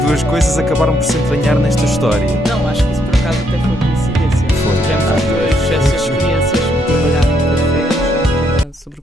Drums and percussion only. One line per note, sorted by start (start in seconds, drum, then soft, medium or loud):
0.07 closed hi-hat medium
0.41 kick loud
0.41 closed hi-hat medium
0.75 closed hi-hat medium
1.09 snare loud
1.09 closed hi-hat medium
1.43 closed hi-hat medium
1.77 closed hi-hat medium
2.12 closed hi-hat medium
2.28 closed hi-hat medium
2.45 snare loud
2.45 closed hi-hat loud
2.79 kick medium
2.79 closed hi-hat medium
3.13 kick loud
3.13 snare medium
3.31 snare soft
3.64 high tom medium
3.81 mid tom medium
4.15 floor tom medium
4.32 floor tom medium
4.49 kick loud
4.49 crash medium
4.83 closed hi-hat medium
5.00 closed hi-hat medium
5.18 snare loud
5.18 closed hi-hat loud
5.52 kick medium
5.52 closed hi-hat medium
5.86 kick loud
5.86 closed hi-hat medium
6.20 closed hi-hat medium
6.54 snare loud
6.54 closed hi-hat medium
6.88 open hi-hat medium
7.22 kick loud
7.22 closed hi-hat medium
7.40 closed hi-hat soft
7.57 closed hi-hat medium
7.91 snare loud
7.91 closed hi-hat loud
8.25 kick medium
8.25 closed hi-hat medium
8.59 kick loud
8.59 closed hi-hat loud